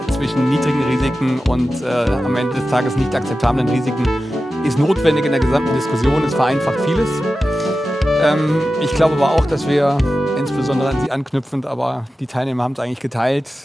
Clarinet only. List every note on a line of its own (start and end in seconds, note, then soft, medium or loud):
0.00 0.10 E4 medium
0.13 1.67 E4 medium
2.08 2.19 G4 medium
2.17 2.26 A4 medium
2.25 2.56 G4 medium
2.55 3.00 D4 medium
3.00 3.25 D4 medium
3.23 3.43 E4 medium
3.45 3.88 D4 medium
3.87 4.05 E4 medium
4.07 4.18 E4 medium
4.29 4.53 D4 medium
4.52 4.78 E4 medium
4.77 4.84 F#4 medium
4.83 4.89 E4 medium
4.87 4.98 F#4 medium
4.96 5.44 E4 medium
5.44 6.03 E4 loud
6.03 6.28 F#4 medium
6.32 6.53 G4 medium
6.51 6.82 A4 medium
6.80 6.99 G4 medium
6.97 7.26 F#4 loud
7.24 7.37 A4 medium
7.36 7.43 C#5 medium
7.42 7.83 A4 loud
7.83 8.02 A4 medium
8.02 8.27 A4 medium
8.30 8.47 A4 medium
8.48 8.94 F#4 medium
8.94 9.42 F#4 medium
9.41 9.55 C#4 medium
9.41 9.46 D4 medium
9.54 9.77 D4 medium
10.00 10.48 G4 medium
10.46 10.92 D4 medium
10.92 11.07 D4 medium